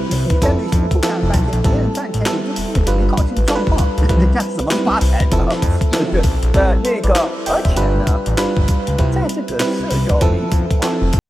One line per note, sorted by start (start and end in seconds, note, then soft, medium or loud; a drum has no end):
0.00 0.43 G3 medium
0.00 0.42 C4 medium
0.00 0.43 E4 medium
0.00 0.44 B4 loud
0.11 0.25 C2 medium
0.11 open hi-hat medium
0.11 tambourine medium
0.30 kick medium
0.30 closed hi-hat medium
0.42 0.56 F1 loud
0.42 0.96 F3 medium
0.42 0.96 C4 medium
0.42 0.96 E4 medium
0.42 0.96 A4 loud
0.42 kick loud
0.42 closed hi-hat medium
0.42 tambourine medium
0.72 0.86 F2 loud
0.72 kick loud
0.72 closed hi-hat medium
0.72 tambourine medium
0.91 kick medium
0.91 closed hi-hat medium
1.03 1.57 F3 medium
1.03 1.57 C4 medium
1.03 1.57 E4 medium
1.03 1.58 A4 loud
1.03 snare loud
1.03 clap loud
1.03 closed hi-hat medium
1.03 tambourine medium
1.22 1.31 F1 medium
1.34 1.48 B1 loud
1.34 kick medium
1.34 closed hi-hat medium
1.34 tambourine medium
1.53 1.61 A#1 loud
1.53 closed hi-hat medium
1.64 1.87 A1 loud
1.64 2.18 G3 medium
1.64 2.18 C4 medium
1.64 2.18 E4 medium
1.64 2.19 A4 loud
1.64 kick loud
1.64 closed hi-hat medium
1.95 closed hi-hat medium
1.95 tambourine medium
2.14 2.23 A1 medium
2.14 closed hi-hat medium
2.25 2.79 G3 medium
2.25 2.34 B3 medium
2.25 2.80 E4 medium
2.25 2.80 A4 loud
2.25 snare loud
2.25 clap loud
2.25 closed hi-hat medium
2.25 tambourine loud
2.32 2.83 C4 medium
2.56 2.64 E1 soft
2.56 open hi-hat medium
2.56 tambourine medium
2.75 2.84 E1 medium
2.75 kick medium
2.75 closed hi-hat medium
2.86 3.09 G1 loud
2.86 3.40 G3 medium
2.86 3.41 D4 medium
2.86 3.41 F4 medium
2.86 3.41 B4 loud
2.86 closed hi-hat medium
2.86 tambourine medium
3.17 3.25 A1 soft
3.17 kick loud
3.17 closed hi-hat medium
3.17 tambourine medium
3.36 3.45 A1 medium
3.36 closed hi-hat medium
3.48 3.56 G1 medium
3.48 4.02 G3 medium
3.48 4.02 D4 medium
3.48 4.02 F4 medium
3.48 3.56 A4 medium
3.48 snare loud
3.48 clap medium
3.48 closed hi-hat medium
3.48 tambourine medium
3.55 4.06 B4 loud
3.67 3.76 G1 medium
3.67 kick medium
3.78 kick loud
3.78 closed hi-hat medium
3.78 tambourine medium
3.97 4.06 C#2 medium
3.97 closed hi-hat soft
4.09 4.32 C2 loud
4.09 4.63 G3 medium
4.09 4.63 C4 medium
4.09 4.63 E4 medium
4.09 4.64 B4 medium
4.09 kick loud
4.09 closed hi-hat medium
4.40 closed hi-hat medium
4.40 tambourine medium
4.59 4.64 C2 medium
4.59 closed hi-hat medium
4.70 5.24 G3 medium
4.70 5.24 C4 medium
4.70 5.25 E4 medium
4.70 5.25 B4 loud
4.70 snare loud
4.70 clap loud
4.70 closed hi-hat medium
4.70 tambourine loud
4.90 4.94 C2 soft
5.01 5.15 C2 loud
5.01 open hi-hat medium
5.01 tambourine medium
5.20 kick loud
5.20 closed hi-hat medium
5.31 5.46 F1 loud
5.31 5.85 F3 medium
5.31 5.86 C4 medium
5.31 5.86 E4 medium
5.31 5.86 A4 loud
5.31 kick loud
5.31 closed hi-hat medium
5.31 tambourine medium
5.51 snare medium
5.62 5.76 F2 loud
5.62 kick loud
5.62 closed hi-hat medium
5.62 tambourine medium
5.81 kick medium
5.81 closed hi-hat medium
5.93 6.47 F3 medium
5.93 6.47 C4 medium
5.93 6.47 E4 medium
5.93 6.47 A4 loud
5.93 snare loud
5.93 clap loud
5.93 closed hi-hat medium
5.93 tambourine medium
6.12 6.21 F1 medium
6.23 6.38 B1 loud
6.23 kick loud
6.23 open hi-hat medium
6.23 tambourine medium
6.42 6.51 A#1 loud
6.42 closed hi-hat soft
6.54 6.77 A1 loud
6.54 7.08 G3 medium
6.54 7.08 C4 medium
6.54 7.08 E4 medium
6.54 6.84 A4 medium
6.54 kick loud
6.54 closed hi-hat medium
6.85 7.03 A4 medium
6.85 7.03 C5 medium
6.85 closed hi-hat medium
6.85 tambourine medium
7.04 7.12 A1 loud
7.04 7.15 B4 medium
7.04 7.15 D5 medium
7.04 closed hi-hat medium
7.15 7.45 C5 medium
7.15 7.45 E5 medium
7.15 snare loud
7.15 clap medium
7.15 closed hi-hat medium
7.15 tambourine loud
7.46 7.54 E1 medium
7.46 7.64 E5 medium
7.46 7.64 G5 medium
7.46 open hi-hat medium
7.46 tambourine medium
7.65 7.74 E1 medium
7.65 7.94 C5 medium
7.65 7.94 E5 medium
7.65 kick medium
7.65 closed hi-hat medium
7.76 7.99 G1 loud
7.76 8.30 G3 medium
7.76 8.30 D4 medium
7.76 8.31 F4 medium
7.76 8.31 B4 loud
7.76 closed hi-hat medium
7.76 tambourine medium
8.07 8.14 A1 medium
8.07 kick loud
8.07 closed hi-hat medium
8.07 tambourine medium
8.26 8.35 A1 loud
8.26 closed hi-hat medium
8.37 8.45 G1 soft
8.37 8.91 G3 medium
8.37 8.92 D4 medium
8.37 8.92 F4 medium
8.37 8.92 B4 loud
8.37 snare loud
8.37 clap loud
8.37 closed hi-hat medium
8.37 tambourine medium
8.57 8.65 G1 medium
8.57 kick loud
8.68 kick medium
8.68 closed hi-hat medium
8.68 tambourine medium
8.87 8.96 C#2 medium
8.87 closed hi-hat soft
8.98 9.21 C2 loud
8.98 9.53 G3 medium
8.98 9.53 C4 medium
8.98 9.53 E4 medium
8.98 9.53 B4 medium
8.98 kick loud
8.98 closed hi-hat medium
9.29 closed hi-hat medium
9.29 tambourine medium
9.48 9.53 C2 soft
9.48 closed hi-hat medium
9.60 10.14 G3 medium
9.60 10.14 C4 medium
9.60 10.14 E4 medium
9.60 10.14 B4 medium
9.60 snare loud
9.60 clap medium
9.60 closed hi-hat medium
9.60 tambourine loud
9.79 9.84 C2 soft
9.90 10.05 C2 medium
9.90 open hi-hat medium
9.90 tambourine medium
10.09 kick medium
10.09 closed hi-hat medium
10.21 10.35 F1 loud
10.21 10.75 F3 medium
10.21 10.75 C4 medium
10.21 10.76 E4 medium
10.21 10.76 A4 loud
10.21 kick loud
10.21 closed hi-hat medium
10.21 tambourine medium
10.52 10.66 F2 loud
10.52 kick loud
10.52 closed hi-hat medium
10.52 tambourine medium
10.71 kick medium
10.71 closed hi-hat medium
10.82 11.19 F3 medium
10.82 11.19 C4 medium
10.82 11.19 E4 medium
10.82 11.19 A4 loud
10.82 snare loud
10.82 clap loud
10.82 closed hi-hat medium
10.82 tambourine medium
11.01 11.10 F1 medium
11.13 11.19 B1 medium
11.13 kick medium
11.13 closed hi-hat medium
11.13 tambourine medium